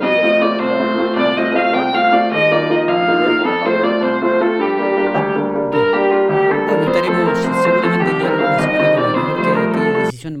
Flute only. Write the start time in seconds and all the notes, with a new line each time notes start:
1.16 D5
1.37 D#5
1.55 F5
1.73 G5
1.95 F5
2.31 D#5
2.70 D#5
2.89 F5
3.27 A#4
3.45 A4
3.65 C5
3.84 D5
4.02 C5
4.23 C5
4.41 A4
4.59 G4
4.83 G4 A4
5.06 F4
5.11 G4
5.73 A#4
5.94 G4
6.30 G4
6.52 A4
6.88 C5
7.08 A4
7.26 A#4
7.45 C5
7.84 A4
8.02 G4
8.23 A#4
8.40 F5
8.59 D#5
8.80 D#5
8.95 D#5
8.99 D5
9.17 C5
9.38 C5
9.55 A#4
9.74 A4